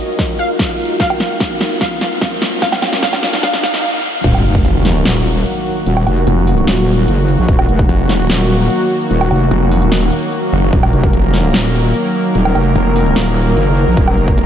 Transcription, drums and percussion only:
0.19 kick medium
0.19 snare medium
0.19 closed hi-hat medium
0.39 closed hi-hat medium
0.59 kick medium
0.59 snare medium
0.59 closed hi-hat medium
0.80 closed hi-hat medium
1.00 kick loud
1.00 snare medium
1.00 closed hi-hat medium
1.10 low woodblock medium
1.20 snare medium
1.20 closed hi-hat medium
1.40 kick loud
1.40 snare medium
1.40 closed hi-hat medium
1.61 snare medium
1.61 open hi-hat medium
1.81 kick medium
1.81 snare medium
1.81 closed hi-hat medium
2.01 snare medium
2.01 closed hi-hat medium
2.21 kick loud
2.21 snare medium
2.21 closed hi-hat medium
2.42 snare medium
2.42 closed hi-hat medium
2.62 kick medium
2.62 snare medium
2.62 closed hi-hat medium
2.72 snare medium
2.72 low woodblock medium
2.82 snare medium
2.82 closed hi-hat medium
2.82 low woodblock medium
2.93 snare medium
3.03 kick loud
3.03 snare medium
3.03 closed hi-hat medium
3.13 snare medium
3.13 low woodblock medium
3.23 snare loud
3.23 open hi-hat medium
3.33 snare medium
3.43 kick loud
3.43 snare loud
3.43 closed hi-hat medium
3.53 snare loud
3.63 snare loud
3.63 closed hi-hat medium
3.74 snare medium
4.24 kick loud
4.24 closed hi-hat medium
4.24 crash loud
4.35 low woodblock medium
4.45 closed hi-hat medium
4.55 kick loud
4.65 closed hi-hat medium
4.85 snare medium
4.85 open hi-hat medium
4.95 closed hi-hat medium
5.05 snare loud
5.05 closed hi-hat medium
5.26 closed hi-hat medium
5.31 closed hi-hat medium
5.46 closed hi-hat medium
5.66 closed hi-hat medium
5.86 closed hi-hat medium
5.97 low woodblock medium
6.07 closed hi-hat medium
6.07 low woodblock medium
6.27 closed hi-hat medium
6.47 open hi-hat medium
6.58 closed hi-hat medium
6.67 snare loud
6.67 closed hi-hat medium
6.88 closed hi-hat medium
6.93 closed hi-hat medium
7.08 closed hi-hat medium
7.28 closed hi-hat medium
7.49 kick loud
7.49 closed hi-hat medium
7.59 low woodblock medium
7.69 closed hi-hat medium
7.79 kick loud
7.89 closed hi-hat medium
8.09 snare medium
8.09 open hi-hat medium
8.20 closed hi-hat medium
8.30 snare loud
8.30 closed hi-hat medium
8.50 closed hi-hat medium
8.55 closed hi-hat medium
8.70 closed hi-hat medium
8.90 closed hi-hat medium
9.11 closed hi-hat medium
9.21 low woodblock medium
9.31 closed hi-hat medium
9.31 low woodblock medium
9.51 closed hi-hat medium
9.71 open hi-hat medium
9.82 closed hi-hat medium
9.92 snare loud
9.92 closed hi-hat medium
10.12 closed hi-hat soft
10.17 closed hi-hat medium
10.22 closed hi-hat soft
10.32 closed hi-hat medium
10.53 closed hi-hat medium
10.73 kick loud
10.73 closed hi-hat medium
10.83 low woodblock medium
10.93 closed hi-hat medium
11.03 kick loud
11.13 closed hi-hat medium
11.34 snare medium
11.34 open hi-hat medium
11.44 closed hi-hat soft
11.54 snare loud
11.54 closed hi-hat medium
11.74 closed hi-hat soft
11.79 closed hi-hat medium
11.94 closed hi-hat medium
12.15 closed hi-hat soft
12.35 closed hi-hat medium
12.45 low woodblock medium
12.55 closed hi-hat medium
12.55 low woodblock medium
12.76 closed hi-hat medium
12.96 open hi-hat medium
13.06 closed hi-hat soft
13.16 snare loud
13.16 closed hi-hat medium
13.36 closed hi-hat soft
13.42 closed hi-hat medium
13.57 closed hi-hat medium
13.77 closed hi-hat medium
13.97 kick loud
13.97 closed hi-hat medium
14.08 low woodblock medium
14.17 closed hi-hat medium
14.28 kick loud
14.38 closed hi-hat medium

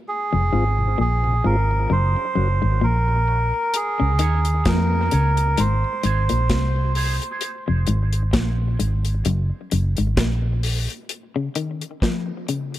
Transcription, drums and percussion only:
3.74 closed hi-hat medium
4.19 closed hi-hat medium
4.45 closed hi-hat medium
4.65 kick loud
4.65 snare loud
4.65 closed hi-hat medium
5.11 closed hi-hat medium
5.37 closed hi-hat soft
5.57 closed hi-hat medium
6.03 closed hi-hat medium
6.29 closed hi-hat medium
6.50 kick medium
6.50 snare loud
6.50 closed hi-hat medium
6.95 open hi-hat medium
7.22 closed hi-hat soft
7.41 closed hi-hat medium
7.87 closed hi-hat medium
8.13 closed hi-hat medium
8.33 kick loud
8.33 snare loud
8.33 closed hi-hat medium
8.80 closed hi-hat medium
9.05 closed hi-hat medium
9.25 closed hi-hat medium
9.71 closed hi-hat medium
9.97 closed hi-hat medium
10.17 kick medium
10.17 snare loud
10.17 closed hi-hat medium
10.63 open hi-hat medium
10.90 closed hi-hat soft
11.09 closed hi-hat medium
11.55 closed hi-hat medium
11.81 closed hi-hat soft
12.02 kick loud
12.02 snare loud
12.02 closed hi-hat medium
12.48 closed hi-hat medium
12.74 closed hi-hat soft

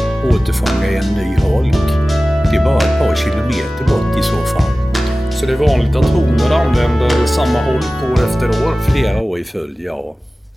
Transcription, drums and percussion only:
0.30 kick medium
0.30 closed hi-hat medium
0.66 clap loud
0.66 closed hi-hat medium
1.02 closed hi-hat medium
1.38 kick loud
1.38 closed hi-hat medium
1.73 kick loud
1.73 closed hi-hat medium
2.09 closed hi-hat medium
2.45 kick medium
2.45 closed hi-hat soft
2.80 clap medium
2.80 closed hi-hat medium
3.16 closed hi-hat soft
3.52 closed hi-hat medium
3.88 kick loud
3.88 closed hi-hat medium
4.24 closed hi-hat medium
4.59 kick loud
4.59 closed hi-hat medium
4.94 clap loud
4.94 closed hi-hat medium
5.31 closed hi-hat medium
5.67 kick loud
5.67 closed hi-hat medium
6.02 kick loud
6.02 closed hi-hat medium
6.38 closed hi-hat medium
6.74 kick medium
6.74 closed hi-hat medium
7.09 clap loud
7.09 closed hi-hat medium
7.45 closed hi-hat medium
7.82 closed hi-hat medium
8.16 kick loud
8.16 closed hi-hat medium
8.52 closed hi-hat medium
8.88 kick loud
8.88 closed hi-hat medium

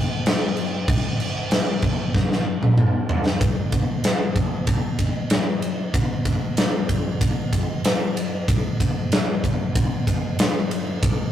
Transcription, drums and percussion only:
0.26 snare loud
0.26 crash medium
0.57 crash medium
0.88 kick loud
0.88 crash medium
1.20 crash medium
1.51 snare loud
1.51 crash medium
1.82 kick medium
1.82 crash medium
2.15 kick medium
2.15 snare medium
2.32 snare medium
2.63 mid tom medium
2.78 mid tom loud
3.09 floor tom medium
3.26 snare medium
3.41 kick loud
3.41 ride medium
3.72 kick medium
3.72 ride medium
4.04 snare loud
4.04 ride medium
4.36 kick medium
4.36 ride medium
4.67 kick loud
4.67 ride medium
4.99 kick medium
4.99 ride medium
5.30 snare loud
5.30 ride medium
5.62 ride medium
5.94 kick loud
5.94 ride medium
6.25 kick medium
6.25 ride medium
6.57 snare loud
6.57 ride loud
6.89 kick medium
6.89 ride medium
7.21 kick loud
7.21 ride medium
7.53 kick medium
7.53 ride medium
7.85 snare loud
7.85 ride loud
8.17 ride medium
8.48 kick loud
8.48 ride medium
8.80 kick medium
8.80 ride medium
9.12 snare loud
9.12 ride medium
9.44 kick medium
9.44 ride medium
9.75 kick loud
9.75 ride medium
10.07 kick medium
10.07 ride medium
10.39 snare loud
10.39 ride loud
10.71 ride medium
11.03 kick loud
11.03 ride medium

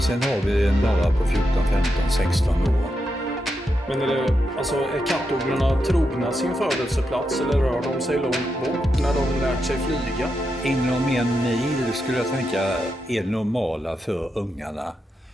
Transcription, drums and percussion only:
0.22 finger snap medium
0.22 clap loud
0.43 kick medium
1.04 kick loud
1.34 clap soft
1.85 finger snap medium
1.85 clap loud
2.15 clap soft
2.36 kick loud
2.45 kick medium
2.66 kick loud
3.47 finger snap medium
3.47 clap loud
3.67 kick medium
4.28 kick loud
5.09 finger snap medium
5.09 clap loud
5.40 clap soft
5.60 kick loud
5.70 kick medium
5.90 kick loud
6.71 finger snap medium
6.71 clap loud
6.91 kick medium
7.52 kick loud
7.83 clap soft
8.33 finger snap medium
8.33 clap loud
8.64 clap soft
8.84 kick medium
8.94 kick loud
8.94 crash medium

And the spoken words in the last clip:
Sen har vi några på 14, 15, 16 år. Men är, det, alltså, är kattugglorna trogna sin födelseplats eller rör de sig långt bort när de lärt sig flyga? Inom en mil skulle jag tänka är normala för ungarna.